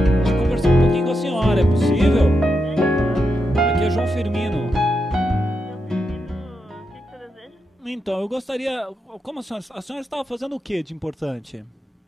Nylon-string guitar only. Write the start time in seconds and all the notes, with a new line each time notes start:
Already playing: F#3 C#4 D#4 A#4
0.25 C#4 D#4 A#4
0.63 F3 B3 D#4 G#4
1.43 A#2 G#3 B3 D4
1.80 G#3 B3 D4
2.00 G#3 C#4 F#4
2.18 D#3
2.76 G#3 C#4 F#4
2.96 A#2
3.15 G#3 C#4 F#4
3.55 B3 D#4 G#4
3.74 F3
4.34 B3 D#4 G#4
4.54 F3
4.73 B3 D#4 G#4
5.12 F#3 B3 D#4
5.31 G#2
5.90 F#3 B3 D#4
6.09 D#3
6.28 F#3 B3 D#4
6.68 F3 G#3 D4
6.87 A#2
7.45 F3 G#3 D4
7.65 F2
7.84 F3 G#3 D4